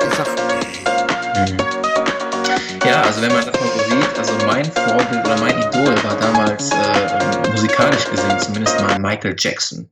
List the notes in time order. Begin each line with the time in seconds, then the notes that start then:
0.01 A#1 A#3 C#4 F4 C5, closed hi-hat, shaker
0.12 C#5, kick, snare, clap, closed hi-hat, shaker
0.25 A#3 C#4 F4 C5, closed hi-hat, shaker
0.37 A#1 A#3 C#4 F4 C5, open hi-hat, shaker
0.49 C#5, closed hi-hat, shaker
0.61 kick, closed hi-hat, shaker
0.74 closed hi-hat, shaker
0.86 G#1 A#3 C#4 F4 C5 F5, open hi-hat, shaker
0.98 closed hi-hat, shaker
1.10 A#1 F5, kick, snare, clap, closed hi-hat, shaker
1.22 closed hi-hat, shaker
1.34 F1, open hi-hat, shaker
1.47 closed hi-hat, shaker
1.59 F#1 A#3 C#4 F#4 C#5, kick, closed hi-hat, shaker
1.71 closed hi-hat, shaker
1.84 D#5, open hi-hat, shaker
1.96 F#1 A#3 C#4 F#4 C#5, closed hi-hat, shaker
2.07 C#5, kick, snare, clap, closed hi-hat, shaker
2.20 A#3 C#4 F#4 C#5, closed hi-hat, shaker
2.32 F#1 A#3 C#4 F#4 C#5, open hi-hat, shaker
2.44 F#5, closed hi-hat, shaker
2.56 F#2, kick, closed hi-hat, shaker
2.69 F#2, closed hi-hat, shaker
2.81 A#3 C#4 F#4 C#5 F#5, open hi-hat, shaker
2.93 F#1, closed hi-hat, shaker
3.05 D#5, kick, snare, clap, closed hi-hat, shaker
3.17 closed hi-hat, shaker
3.30 A1 C#5, open hi-hat, shaker
3.42 closed hi-hat, shaker
3.54 A#1 A#3 C#4 F4 C5, kick, closed hi-hat, crash, shaker
3.66 closed hi-hat, shaker
3.79 C#5, open hi-hat, shaker
3.91 A#1 A#3 C#4 F4 C5, closed hi-hat, shaker
4.03 C#5, kick, snare, clap, closed hi-hat, shaker
4.15 A#3 C#4 F4 C5, closed hi-hat, shaker
4.27 G#1 A#3 C#4 F4 C5, open hi-hat, shaker
4.39 C#5, closed hi-hat, shaker
4.52 kick, closed hi-hat, shaker
4.64 closed hi-hat, shaker
4.76 A#1 A#3 C#4 F4 C5 F5, open hi-hat, shaker
4.88 closed hi-hat, shaker
5.00 C2 F5, kick, snare, clap, closed hi-hat, shaker
5.13 closed hi-hat, shaker
5.24 C#2 G#3 C#4 D#4 C#5, open hi-hat, shaker
5.37 closed hi-hat, shaker
5.49 C#2 D#5, kick, closed hi-hat, shaker
5.62 closed hi-hat, shaker
5.73 F5, open hi-hat, shaker
5.85 D#2 G#3 C#4 D#4 C5, closed hi-hat, shaker
5.98 D#5, kick, snare, clap, closed hi-hat, shaker
6.10 G#3 C#4 D#4 C#5, closed hi-hat, shaker
6.22 C#2 G#3 C#4 D#4 C#5, open hi-hat, shaker
6.34 G#5, closed hi-hat, shaker
6.47 C#3, kick, closed hi-hat, shaker
6.59 C#3, closed hi-hat, shaker
6.71 G#3 C#4 D#4 C#5 G#5, open hi-hat, shaker
6.83 C#2, closed hi-hat, shaker
6.95 F5, kick, snare, clap, closed hi-hat, shaker
7.08 closed hi-hat, shaker
7.20 A#1 A#3 C#4 F4 C5, open hi-hat, shaker
7.32 closed hi-hat, shaker
7.44 C5, kick, closed hi-hat, shaker
7.57 closed hi-hat, shaker
7.68 C#5, open hi-hat, shaker
7.80 A#1 A#3 C#4 F4 C5, closed hi-hat, shaker
7.93 C#5, kick, snare, clap, closed hi-hat, shaker
8.05 A#3 C#4 F4 C5, closed hi-hat, shaker
8.17 A#1 A#3 C#4 F4 C5, open hi-hat, shaker
8.30 F5, closed hi-hat, shaker
8.42 kick, closed hi-hat, shaker
8.54 closed hi-hat, shaker
8.66 G#1 A#3 C#4 F4 C5 D#5, open hi-hat, shaker
8.78 closed hi-hat, shaker
8.90 A#1 F5, kick, snare, clap, closed hi-hat, shaker